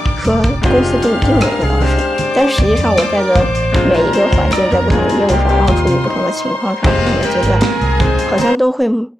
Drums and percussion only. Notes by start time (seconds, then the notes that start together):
0.06 kick
0.25 closed hi-hat, high conga
0.44 kick, closed hi-hat
0.63 kick, closed hi-hat
1.02 closed hi-hat, muted conga
1.22 kick, closed hi-hat
1.41 cross-stick, closed hi-hat, high conga
1.61 closed hi-hat
1.80 open hi-hat, low conga
1.99 closed hi-hat
2.18 closed hi-hat, muted conga, low conga
2.39 closed hi-hat
2.58 kick, closed hi-hat, muted conga
2.77 closed hi-hat
2.98 cross-stick, closed hi-hat, high conga
3.35 kick, closed hi-hat, high conga
3.55 closed hi-hat
3.74 kick, closed hi-hat
3.94 closed hi-hat
4.13 closed hi-hat, muted conga
4.33 kick, closed hi-hat
4.51 cross-stick, closed hi-hat, high conga
4.72 closed hi-hat
4.90 kick, closed hi-hat, low conga
5.09 closed hi-hat
5.29 closed hi-hat
5.49 closed hi-hat
5.67 kick, closed hi-hat, muted conga
5.87 closed hi-hat
6.84 kick, crash
7.05 snare
7.23 closed hi-hat, muted conga
7.43 closed hi-hat
7.61 snare, closed hi-hat, high conga
7.81 closed hi-hat
8.00 kick, closed hi-hat, low conga
8.19 closed hi-hat
8.38 closed hi-hat, low conga